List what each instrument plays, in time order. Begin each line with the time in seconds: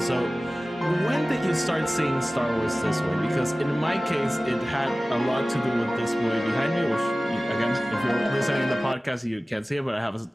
Already playing: double bass section F1, cello section F2, trombone section C3 G#3, grand piano C3 G#3 F4 G4 A#4 C5 F5 G5 A#5, viola section A#3 F4, french horn section C4 F4, violin section C4 C#5, clarinet A#4, trumpet section F5, flute G5
0.00 grand piano G#4
0.15 clarinet G#4, grand piano G#4 C5 F5 G#5, violin section C5, flute F5
0.32 grand piano A#4
0.48 grand piano C5
0.64 grand piano F4
0.80 double bass section D#2, cello section D#2, grand piano D#2 C5 A5 C6, trombone section F3 A3, viola section A3, french horn section C4 F4, clarinet C5, violin section D#5, trumpet section F5, flute A5
0.98 grand piano F4
1.14 clarinet A#4, grand piano A#4 C5 A#5, violin section C#5, flute F#5
1.31 grand piano A4
1.47 grand piano C5
1.65 grand piano A3
1.81 viola section C4, grand piano F4 A4 F5 A5, violin section F4 C5, clarinet A4, flute F5
1.99 grand piano A4
2.15 clarinet F4, grand piano F4 C5 F5, violin section A4, flute C#5
2.34 grand piano A#4
2.50 grand piano C5
2.67 grand piano F4
2.83 grand piano D#2 F#5, clarinet F#4, violin section A#4, flute D#5
2.87 grand piano F#4
3.01 grand piano A3
3.17 clarinet F4, grand piano F4 C5 F5, violin section A4, flute C#5
3.34 grand piano A4
3.52 grand piano C5
3.69 grand piano A3
3.85 viola section C4, grand piano F4 A4 F5 A5, clarinet A4, violin section C5, flute F5
4.02 grand piano A4
4.20 viola section A3, grand piano C5
4.36 grand piano A#4
4.53 viola section C4, grand piano C5
4.70 grand piano F4
4.86 cello section C#2, double bass section C#2, grand piano C#2 A#4 F5 A#5, trombone section C#3 A#3, viola section A#3 C#4, french horn section C#4 F4, violin section F4 C#5, clarinet A#4, flute F5, trumpet section F5
5.04 grand piano F4
5.19 clarinet G#4, grand piano G#4 C#5 G#5, violin section C5, flute F5
5.37 grand piano A#4
5.54 grand piano C#5
5.71 grand piano A#3
5.87 viola section A#3 F4, violin section C#4 C#5, grand piano F4 A#4 F5 A#5, clarinet A#4, flute F5
6.04 grand piano A#4
6.20 viola section D#4, grand piano C#5
6.38 grand piano C5
6.56 viola section C#4, grand piano C#5
6.74 grand piano F4
6.90 grand piano C#2 C#5 A#5 C#6, viola section F3 A#3, violin section F4 F5, clarinet C#5, flute A#5
7.08 grand piano A#3
7.24 viola section A#3, grand piano C#5
7.42 grand piano A#4
7.59 viola section C#4, grand piano C#5
7.75 grand piano A#3
7.93 viola section G#3 F4, grand piano F4 C5 F5 C6, violin section F4 D#5, clarinet C5, flute G#5
8.12 grand piano A#4
8.28 viola section D#4, grand piano C#5
8.46 grand piano C5
8.64 viola section C#4, grand piano C#5
8.81 grand piano F4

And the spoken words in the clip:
So when did you start seeing Star Wars this way? Because in my case, it had a lot to do with this movie behind me. Which again, if you're listening in the podcast, you can't see it, but I have a